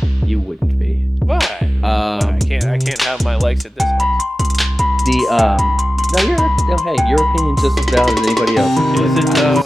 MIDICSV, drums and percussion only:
0, 0, Header, 1, 2, 480
1, 0, Start_track
1, 0, Tempo, 397351
1, 749, Time_signature, 4, 2, 24, 8
1, 11617, End_track
2, 0, Start_track
2, 0, Title_t, "Drums"
2, 1709, Note_on_c, 9, 39, 101
2, 1830, Note_off_c, 9, 39, 0
2, 2669, Note_on_c, 9, 42, 85
2, 2790, Note_off_c, 9, 42, 0
2, 2910, Note_on_c, 9, 42, 71
2, 3030, Note_off_c, 9, 42, 0
2, 3152, Note_on_c, 9, 42, 90
2, 3273, Note_off_c, 9, 42, 0
2, 3389, Note_on_c, 9, 42, 50
2, 3453, Note_off_c, 9, 42, 0
2, 3453, Note_on_c, 9, 42, 61
2, 3516, Note_off_c, 9, 42, 0
2, 3516, Note_on_c, 9, 42, 70
2, 3573, Note_off_c, 9, 42, 0
2, 3573, Note_on_c, 9, 42, 82
2, 3629, Note_on_c, 9, 39, 105
2, 3694, Note_off_c, 9, 42, 0
2, 3750, Note_off_c, 9, 39, 0
2, 3866, Note_on_c, 9, 42, 74
2, 3986, Note_off_c, 9, 42, 0
2, 4114, Note_on_c, 9, 42, 72
2, 4235, Note_off_c, 9, 42, 0
2, 4352, Note_on_c, 9, 42, 65
2, 4472, Note_off_c, 9, 42, 0
2, 4589, Note_on_c, 9, 42, 84
2, 4710, Note_off_c, 9, 42, 0
2, 4830, Note_on_c, 9, 42, 73
2, 4950, Note_off_c, 9, 42, 0
2, 5073, Note_on_c, 9, 42, 90
2, 5193, Note_off_c, 9, 42, 0
2, 5309, Note_on_c, 9, 42, 70
2, 5373, Note_off_c, 9, 42, 0
2, 5373, Note_on_c, 9, 42, 69
2, 5436, Note_off_c, 9, 42, 0
2, 5436, Note_on_c, 9, 42, 66
2, 5492, Note_off_c, 9, 42, 0
2, 5492, Note_on_c, 9, 42, 69
2, 5548, Note_off_c, 9, 42, 0
2, 5548, Note_on_c, 9, 42, 66
2, 5549, Note_on_c, 9, 39, 100
2, 5669, Note_off_c, 9, 39, 0
2, 5669, Note_off_c, 9, 42, 0
2, 5785, Note_on_c, 9, 42, 75
2, 5906, Note_off_c, 9, 42, 0
2, 6029, Note_on_c, 9, 42, 66
2, 6109, Note_off_c, 9, 42, 0
2, 6109, Note_on_c, 9, 42, 62
2, 6189, Note_off_c, 9, 42, 0
2, 6189, Note_on_c, 9, 42, 64
2, 6271, Note_on_c, 9, 46, 46
2, 6310, Note_off_c, 9, 42, 0
2, 6391, Note_off_c, 9, 46, 0
2, 6508, Note_on_c, 9, 42, 84
2, 6629, Note_off_c, 9, 42, 0
2, 6749, Note_on_c, 9, 42, 69
2, 6870, Note_off_c, 9, 42, 0
2, 6993, Note_on_c, 9, 42, 87
2, 7114, Note_off_c, 9, 42, 0
2, 7229, Note_on_c, 9, 42, 52
2, 7293, Note_off_c, 9, 42, 0
2, 7293, Note_on_c, 9, 42, 62
2, 7357, Note_off_c, 9, 42, 0
2, 7357, Note_on_c, 9, 42, 72
2, 7413, Note_off_c, 9, 42, 0
2, 7413, Note_on_c, 9, 42, 87
2, 7469, Note_on_c, 9, 39, 106
2, 7534, Note_off_c, 9, 42, 0
2, 7590, Note_off_c, 9, 39, 0
2, 7706, Note_on_c, 9, 42, 75
2, 7827, Note_off_c, 9, 42, 0
2, 7954, Note_on_c, 9, 42, 76
2, 8075, Note_off_c, 9, 42, 0
2, 8191, Note_on_c, 9, 42, 68
2, 8312, Note_off_c, 9, 42, 0
2, 8429, Note_on_c, 9, 42, 84
2, 8550, Note_off_c, 9, 42, 0
2, 8670, Note_on_c, 9, 42, 73
2, 8791, Note_off_c, 9, 42, 0
2, 8912, Note_on_c, 9, 42, 85
2, 9033, Note_off_c, 9, 42, 0
2, 9148, Note_on_c, 9, 46, 65
2, 9269, Note_off_c, 9, 46, 0
2, 9389, Note_on_c, 9, 38, 59
2, 9389, Note_on_c, 9, 42, 66
2, 9453, Note_off_c, 9, 42, 0
2, 9453, Note_on_c, 9, 42, 57
2, 9510, Note_off_c, 9, 38, 0
2, 9517, Note_off_c, 9, 42, 0
2, 9517, Note_on_c, 9, 38, 54
2, 9517, Note_on_c, 9, 42, 44
2, 9573, Note_off_c, 9, 42, 0
2, 9573, Note_on_c, 9, 42, 38
2, 9629, Note_off_c, 9, 38, 0
2, 9629, Note_off_c, 9, 42, 0
2, 9629, Note_on_c, 9, 38, 69
2, 9629, Note_on_c, 9, 42, 46
2, 9709, Note_off_c, 9, 42, 0
2, 9709, Note_on_c, 9, 42, 51
2, 9750, Note_off_c, 9, 38, 0
2, 9757, Note_on_c, 9, 38, 69
2, 9789, Note_off_c, 9, 42, 0
2, 9789, Note_on_c, 9, 42, 61
2, 9868, Note_off_c, 9, 38, 0
2, 9868, Note_off_c, 9, 42, 0
2, 9868, Note_on_c, 9, 38, 89
2, 9868, Note_on_c, 9, 42, 65
2, 9949, Note_off_c, 9, 42, 0
2, 9949, Note_on_c, 9, 42, 72
2, 9989, Note_off_c, 9, 38, 0
2, 9996, Note_on_c, 9, 38, 81
2, 10029, Note_off_c, 9, 42, 0
2, 10029, Note_on_c, 9, 42, 79
2, 10109, Note_off_c, 9, 38, 0
2, 10109, Note_on_c, 9, 38, 96
2, 10110, Note_off_c, 9, 42, 0
2, 10110, Note_on_c, 9, 42, 66
2, 10229, Note_off_c, 9, 38, 0
2, 10231, Note_off_c, 9, 42, 0
2, 10236, Note_on_c, 9, 38, 90
2, 10349, Note_on_c, 9, 49, 85
2, 10357, Note_off_c, 9, 38, 0
2, 10470, Note_off_c, 9, 49, 0
2, 10589, Note_on_c, 9, 42, 73
2, 10710, Note_off_c, 9, 42, 0
2, 10832, Note_on_c, 9, 42, 84
2, 10953, Note_off_c, 9, 42, 0
2, 11068, Note_on_c, 9, 42, 50
2, 11132, Note_off_c, 9, 42, 0
2, 11132, Note_on_c, 9, 42, 60
2, 11196, Note_off_c, 9, 42, 0
2, 11196, Note_on_c, 9, 42, 73
2, 11252, Note_off_c, 9, 42, 0
2, 11252, Note_on_c, 9, 42, 84
2, 11308, Note_off_c, 9, 42, 0
2, 11308, Note_on_c, 9, 42, 66
2, 11309, Note_on_c, 9, 39, 104
2, 11429, Note_off_c, 9, 42, 0
2, 11430, Note_off_c, 9, 39, 0
2, 11545, Note_on_c, 9, 42, 74
2, 11617, Note_off_c, 9, 42, 0
2, 11617, End_track
0, 0, End_of_file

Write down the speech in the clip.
You wouldn't be. What? What? I Um, can't. I can't have my likes and dislikes. The um no you're no hey your opinion's just as valid as anybody else's. Is but it I?